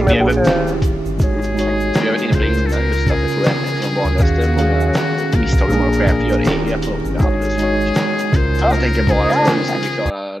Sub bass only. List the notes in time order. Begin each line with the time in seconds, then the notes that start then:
Already playing: A#1
0.46 D#1
1.05 G1
1.20 G#1
2.32 C#2
4.04 D2
4.20 D#2
5.34 C2
5.70 A#1
6.45 D#1
7.04 G1
7.20 G#1
8.33 C#2
10.05 D2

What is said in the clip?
om jag borde... Mm, Vi har varit inne på det innan just att jag tror att ett av de vanligaste många eh, misstagen många chefer gör är ju att man optimerar alldeles för kortsiktigt. Ja. Man tänker bara ja, på hur ska vi klara